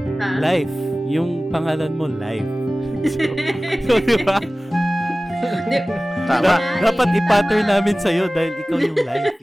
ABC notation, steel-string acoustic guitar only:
X:1
M:4/4
L:1/8
Q:"Swing 16ths" 1/4=103
K:Flyd
V:1 name="Steel-string acoustic guitar"
[C,G] D G D G C D C | [C,G] D G D G C D C | [F,_A] F A F A C F C | [F,_A] F A F z4 |]